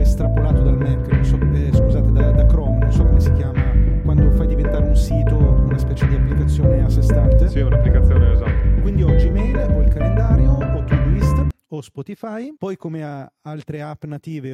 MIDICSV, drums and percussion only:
0, 0, Header, 1, 2, 480
1, 0, Start_track
1, 0, Tempo, 612245
1, 1358, Time_signature, 4, 2, 24, 8
1, 9021, End_track
2, 0, Start_track
2, 0, Title_t, "Drums"
2, 46, Note_on_c, 9, 63, 76
2, 46, Note_on_c, 9, 82, 54
2, 124, Note_off_c, 9, 82, 0
2, 125, Note_off_c, 9, 63, 0
2, 288, Note_on_c, 9, 82, 59
2, 291, Note_on_c, 9, 37, 96
2, 366, Note_off_c, 9, 82, 0
2, 369, Note_off_c, 9, 37, 0
2, 397, Note_on_c, 9, 36, 116
2, 400, Note_on_c, 9, 82, 86
2, 476, Note_off_c, 9, 36, 0
2, 478, Note_off_c, 9, 82, 0
2, 531, Note_on_c, 9, 63, 48
2, 531, Note_on_c, 9, 82, 61
2, 609, Note_off_c, 9, 63, 0
2, 609, Note_off_c, 9, 82, 0
2, 637, Note_on_c, 9, 45, 106
2, 637, Note_on_c, 9, 82, 48
2, 638, Note_on_c, 9, 37, 96
2, 716, Note_off_c, 9, 37, 0
2, 716, Note_off_c, 9, 45, 0
2, 716, Note_off_c, 9, 82, 0
2, 775, Note_on_c, 9, 82, 56
2, 853, Note_off_c, 9, 82, 0
2, 875, Note_on_c, 9, 37, 97
2, 875, Note_on_c, 9, 39, 96
2, 880, Note_on_c, 9, 36, 93
2, 883, Note_on_c, 9, 82, 71
2, 953, Note_off_c, 9, 37, 0
2, 953, Note_off_c, 9, 39, 0
2, 958, Note_off_c, 9, 36, 0
2, 962, Note_off_c, 9, 82, 0
2, 1010, Note_on_c, 9, 82, 62
2, 1088, Note_off_c, 9, 82, 0
2, 1112, Note_on_c, 9, 37, 92
2, 1119, Note_on_c, 9, 63, 74
2, 1119, Note_on_c, 9, 64, 71
2, 1190, Note_off_c, 9, 37, 0
2, 1197, Note_off_c, 9, 63, 0
2, 1197, Note_off_c, 9, 64, 0
2, 1257, Note_on_c, 9, 82, 55
2, 1335, Note_off_c, 9, 82, 0
2, 1358, Note_on_c, 9, 36, 117
2, 1359, Note_on_c, 9, 82, 74
2, 1437, Note_off_c, 9, 36, 0
2, 1438, Note_off_c, 9, 82, 0
2, 1492, Note_on_c, 9, 82, 52
2, 1494, Note_on_c, 9, 63, 81
2, 1571, Note_off_c, 9, 82, 0
2, 1572, Note_off_c, 9, 63, 0
2, 1598, Note_on_c, 9, 82, 62
2, 1676, Note_off_c, 9, 82, 0
2, 1724, Note_on_c, 9, 37, 121
2, 1729, Note_on_c, 9, 63, 83
2, 1733, Note_on_c, 9, 82, 65
2, 1802, Note_off_c, 9, 37, 0
2, 1808, Note_off_c, 9, 63, 0
2, 1811, Note_off_c, 9, 82, 0
2, 1838, Note_on_c, 9, 82, 77
2, 1839, Note_on_c, 9, 36, 100
2, 1842, Note_on_c, 9, 64, 84
2, 1916, Note_off_c, 9, 82, 0
2, 1918, Note_off_c, 9, 36, 0
2, 1920, Note_off_c, 9, 64, 0
2, 1965, Note_on_c, 9, 63, 73
2, 1968, Note_on_c, 9, 82, 55
2, 2043, Note_off_c, 9, 63, 0
2, 2047, Note_off_c, 9, 82, 0
2, 2208, Note_on_c, 9, 82, 56
2, 2212, Note_on_c, 9, 37, 96
2, 2287, Note_off_c, 9, 82, 0
2, 2290, Note_off_c, 9, 37, 0
2, 2317, Note_on_c, 9, 36, 116
2, 2320, Note_on_c, 9, 82, 84
2, 2395, Note_off_c, 9, 36, 0
2, 2398, Note_off_c, 9, 82, 0
2, 2449, Note_on_c, 9, 63, 47
2, 2451, Note_on_c, 9, 82, 62
2, 2528, Note_off_c, 9, 63, 0
2, 2529, Note_off_c, 9, 82, 0
2, 2557, Note_on_c, 9, 45, 96
2, 2557, Note_on_c, 9, 82, 48
2, 2558, Note_on_c, 9, 37, 94
2, 2636, Note_off_c, 9, 37, 0
2, 2636, Note_off_c, 9, 45, 0
2, 2636, Note_off_c, 9, 82, 0
2, 2693, Note_on_c, 9, 82, 55
2, 2772, Note_off_c, 9, 82, 0
2, 2795, Note_on_c, 9, 39, 97
2, 2799, Note_on_c, 9, 36, 100
2, 2803, Note_on_c, 9, 82, 70
2, 2873, Note_off_c, 9, 39, 0
2, 2877, Note_off_c, 9, 36, 0
2, 2881, Note_off_c, 9, 82, 0
2, 2929, Note_on_c, 9, 82, 64
2, 3007, Note_off_c, 9, 82, 0
2, 3037, Note_on_c, 9, 63, 78
2, 3037, Note_on_c, 9, 64, 73
2, 3115, Note_off_c, 9, 63, 0
2, 3115, Note_off_c, 9, 64, 0
2, 3174, Note_on_c, 9, 82, 54
2, 3253, Note_off_c, 9, 82, 0
2, 3277, Note_on_c, 9, 36, 116
2, 3278, Note_on_c, 9, 82, 74
2, 3356, Note_off_c, 9, 36, 0
2, 3356, Note_off_c, 9, 82, 0
2, 3410, Note_on_c, 9, 82, 52
2, 3413, Note_on_c, 9, 63, 80
2, 3489, Note_off_c, 9, 82, 0
2, 3491, Note_off_c, 9, 63, 0
2, 3517, Note_on_c, 9, 82, 62
2, 3595, Note_off_c, 9, 82, 0
2, 3642, Note_on_c, 9, 37, 123
2, 3649, Note_on_c, 9, 63, 84
2, 3651, Note_on_c, 9, 82, 62
2, 3720, Note_off_c, 9, 37, 0
2, 3727, Note_off_c, 9, 63, 0
2, 3730, Note_off_c, 9, 82, 0
2, 3757, Note_on_c, 9, 82, 77
2, 3759, Note_on_c, 9, 36, 96
2, 3761, Note_on_c, 9, 64, 83
2, 3835, Note_off_c, 9, 82, 0
2, 3837, Note_off_c, 9, 36, 0
2, 3839, Note_off_c, 9, 64, 0
2, 3885, Note_on_c, 9, 63, 72
2, 3888, Note_on_c, 9, 82, 55
2, 3964, Note_off_c, 9, 63, 0
2, 3967, Note_off_c, 9, 82, 0
2, 4128, Note_on_c, 9, 82, 58
2, 4132, Note_on_c, 9, 37, 95
2, 4207, Note_off_c, 9, 82, 0
2, 4210, Note_off_c, 9, 37, 0
2, 4237, Note_on_c, 9, 36, 115
2, 4240, Note_on_c, 9, 82, 86
2, 4316, Note_off_c, 9, 36, 0
2, 4318, Note_off_c, 9, 82, 0
2, 4370, Note_on_c, 9, 82, 63
2, 4371, Note_on_c, 9, 63, 47
2, 4448, Note_off_c, 9, 82, 0
2, 4449, Note_off_c, 9, 63, 0
2, 4477, Note_on_c, 9, 37, 101
2, 4477, Note_on_c, 9, 45, 100
2, 4477, Note_on_c, 9, 82, 51
2, 4555, Note_off_c, 9, 45, 0
2, 4555, Note_off_c, 9, 82, 0
2, 4556, Note_off_c, 9, 37, 0
2, 4614, Note_on_c, 9, 82, 54
2, 4692, Note_off_c, 9, 82, 0
2, 4715, Note_on_c, 9, 37, 98
2, 4715, Note_on_c, 9, 39, 96
2, 4720, Note_on_c, 9, 36, 98
2, 4724, Note_on_c, 9, 82, 70
2, 4794, Note_off_c, 9, 37, 0
2, 4794, Note_off_c, 9, 39, 0
2, 4798, Note_off_c, 9, 36, 0
2, 4802, Note_off_c, 9, 82, 0
2, 4850, Note_on_c, 9, 82, 61
2, 4928, Note_off_c, 9, 82, 0
2, 4952, Note_on_c, 9, 37, 88
2, 4959, Note_on_c, 9, 63, 75
2, 4959, Note_on_c, 9, 64, 77
2, 5031, Note_off_c, 9, 37, 0
2, 5037, Note_off_c, 9, 63, 0
2, 5037, Note_off_c, 9, 64, 0
2, 5097, Note_on_c, 9, 82, 53
2, 5176, Note_off_c, 9, 82, 0
2, 5199, Note_on_c, 9, 36, 116
2, 5200, Note_on_c, 9, 82, 70
2, 5278, Note_off_c, 9, 36, 0
2, 5279, Note_off_c, 9, 82, 0
2, 5332, Note_on_c, 9, 82, 51
2, 5334, Note_on_c, 9, 63, 82
2, 5411, Note_off_c, 9, 82, 0
2, 5413, Note_off_c, 9, 63, 0
2, 5564, Note_on_c, 9, 37, 121
2, 5571, Note_on_c, 9, 63, 83
2, 5573, Note_on_c, 9, 82, 64
2, 5642, Note_off_c, 9, 37, 0
2, 5650, Note_off_c, 9, 63, 0
2, 5651, Note_off_c, 9, 82, 0
2, 5677, Note_on_c, 9, 82, 75
2, 5680, Note_on_c, 9, 36, 102
2, 5683, Note_on_c, 9, 64, 84
2, 5756, Note_off_c, 9, 82, 0
2, 5758, Note_off_c, 9, 36, 0
2, 5762, Note_off_c, 9, 64, 0
2, 5806, Note_on_c, 9, 63, 74
2, 5808, Note_on_c, 9, 82, 54
2, 5884, Note_off_c, 9, 63, 0
2, 5887, Note_off_c, 9, 82, 0
2, 5916, Note_on_c, 9, 82, 48
2, 5994, Note_off_c, 9, 82, 0
2, 6048, Note_on_c, 9, 82, 57
2, 6051, Note_on_c, 9, 45, 95
2, 6052, Note_on_c, 9, 37, 99
2, 6127, Note_off_c, 9, 82, 0
2, 6130, Note_off_c, 9, 37, 0
2, 6130, Note_off_c, 9, 45, 0
2, 6158, Note_on_c, 9, 36, 114
2, 6161, Note_on_c, 9, 82, 85
2, 6237, Note_off_c, 9, 36, 0
2, 6239, Note_off_c, 9, 82, 0
2, 6292, Note_on_c, 9, 82, 62
2, 6293, Note_on_c, 9, 63, 48
2, 6370, Note_off_c, 9, 82, 0
2, 6371, Note_off_c, 9, 63, 0
2, 6399, Note_on_c, 9, 36, 94
2, 6399, Note_on_c, 9, 37, 99
2, 6478, Note_off_c, 9, 36, 0
2, 6478, Note_off_c, 9, 37, 0
2, 6536, Note_on_c, 9, 82, 57
2, 6614, Note_off_c, 9, 82, 0
2, 6636, Note_on_c, 9, 37, 97
2, 6636, Note_on_c, 9, 39, 100
2, 6640, Note_on_c, 9, 36, 92
2, 6644, Note_on_c, 9, 82, 70
2, 6714, Note_off_c, 9, 37, 0
2, 6714, Note_off_c, 9, 39, 0
2, 6719, Note_off_c, 9, 36, 0
2, 6722, Note_off_c, 9, 82, 0
2, 6770, Note_on_c, 9, 82, 61
2, 6848, Note_off_c, 9, 82, 0
2, 6882, Note_on_c, 9, 63, 75
2, 6882, Note_on_c, 9, 64, 74
2, 6882, Note_on_c, 9, 82, 59
2, 6960, Note_off_c, 9, 63, 0
2, 6960, Note_off_c, 9, 64, 0
2, 6960, Note_off_c, 9, 82, 0
2, 7017, Note_on_c, 9, 82, 55
2, 7095, Note_off_c, 9, 82, 0
2, 7119, Note_on_c, 9, 36, 117
2, 7120, Note_on_c, 9, 82, 72
2, 7198, Note_off_c, 9, 36, 0
2, 7198, Note_off_c, 9, 82, 0
2, 7253, Note_on_c, 9, 82, 51
2, 7258, Note_on_c, 9, 63, 81
2, 7332, Note_off_c, 9, 82, 0
2, 7336, Note_off_c, 9, 63, 0
2, 7358, Note_on_c, 9, 82, 62
2, 7436, Note_off_c, 9, 82, 0
2, 7484, Note_on_c, 9, 37, 123
2, 7493, Note_on_c, 9, 63, 87
2, 7493, Note_on_c, 9, 82, 63
2, 7563, Note_off_c, 9, 37, 0
2, 7571, Note_off_c, 9, 63, 0
2, 7572, Note_off_c, 9, 82, 0
2, 7598, Note_on_c, 9, 82, 79
2, 7600, Note_on_c, 9, 36, 100
2, 7607, Note_on_c, 9, 64, 84
2, 7677, Note_off_c, 9, 82, 0
2, 7679, Note_off_c, 9, 36, 0
2, 7686, Note_off_c, 9, 64, 0
2, 7728, Note_on_c, 9, 82, 53
2, 7730, Note_on_c, 9, 63, 73
2, 7806, Note_off_c, 9, 82, 0
2, 7809, Note_off_c, 9, 63, 0
2, 7969, Note_on_c, 9, 82, 56
2, 7972, Note_on_c, 9, 37, 92
2, 8047, Note_off_c, 9, 82, 0
2, 8051, Note_off_c, 9, 37, 0
2, 8078, Note_on_c, 9, 36, 121
2, 8082, Note_on_c, 9, 82, 85
2, 8157, Note_off_c, 9, 36, 0
2, 8160, Note_off_c, 9, 82, 0
2, 8212, Note_on_c, 9, 82, 59
2, 8213, Note_on_c, 9, 63, 46
2, 8290, Note_off_c, 9, 82, 0
2, 8292, Note_off_c, 9, 63, 0
2, 8318, Note_on_c, 9, 45, 104
2, 8318, Note_on_c, 9, 82, 52
2, 8319, Note_on_c, 9, 37, 94
2, 8396, Note_off_c, 9, 45, 0
2, 8397, Note_off_c, 9, 37, 0
2, 8397, Note_off_c, 9, 82, 0
2, 8454, Note_on_c, 9, 82, 57
2, 8533, Note_off_c, 9, 82, 0
2, 8555, Note_on_c, 9, 37, 99
2, 8555, Note_on_c, 9, 39, 99
2, 8560, Note_on_c, 9, 36, 94
2, 8564, Note_on_c, 9, 82, 74
2, 8634, Note_off_c, 9, 37, 0
2, 8634, Note_off_c, 9, 39, 0
2, 8639, Note_off_c, 9, 36, 0
2, 8642, Note_off_c, 9, 82, 0
2, 8689, Note_on_c, 9, 82, 62
2, 8768, Note_off_c, 9, 82, 0
2, 8791, Note_on_c, 9, 37, 93
2, 8800, Note_on_c, 9, 63, 79
2, 8800, Note_on_c, 9, 64, 76
2, 8870, Note_off_c, 9, 37, 0
2, 8878, Note_off_c, 9, 63, 0
2, 8878, Note_off_c, 9, 64, 0
2, 8935, Note_on_c, 9, 82, 54
2, 9013, Note_off_c, 9, 82, 0
2, 9021, End_track
0, 0, End_of_file